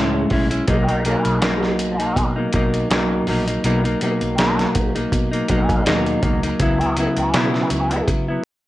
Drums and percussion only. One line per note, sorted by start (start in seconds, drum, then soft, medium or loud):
0.30 kick medium
0.30 open hi-hat medium
0.51 closed hi-hat medium
0.68 kick loud
0.68 closed hi-hat medium
0.89 closed hi-hat soft
1.05 closed hi-hat medium
1.25 closed hi-hat soft
1.42 snare medium
1.42 closed hi-hat medium
1.63 snare soft
1.79 closed hi-hat medium
2.00 closed hi-hat soft
2.16 kick medium
2.16 closed hi-hat medium
2.53 kick medium
2.53 closed hi-hat medium
2.74 closed hi-hat soft
2.91 snare medium
2.91 closed hi-hat medium
3.27 open hi-hat soft
3.48 closed hi-hat soft
3.64 closed hi-hat medium
3.85 closed hi-hat soft
4.01 closed hi-hat medium
4.21 closed hi-hat soft
4.38 snare medium
4.38 closed hi-hat medium
4.59 snare soft
4.59 closed hi-hat soft
4.75 kick medium
4.75 closed hi-hat medium
4.96 closed hi-hat soft
5.12 kick medium
5.12 closed hi-hat medium
5.33 closed hi-hat soft
5.48 kick medium
5.48 closed hi-hat medium
5.69 kick medium
5.69 closed hi-hat soft
5.86 snare loud
5.86 closed hi-hat medium
6.06 closed hi-hat soft
6.23 kick medium
6.23 closed hi-hat medium
6.43 closed hi-hat medium
6.60 kick loud
6.60 closed hi-hat medium
6.81 closed hi-hat soft
6.97 closed hi-hat medium
7.17 closed hi-hat soft
7.34 snare medium
7.34 closed hi-hat medium
7.54 snare soft
7.70 closed hi-hat medium
7.91 closed hi-hat soft
8.08 kick medium
8.08 closed hi-hat medium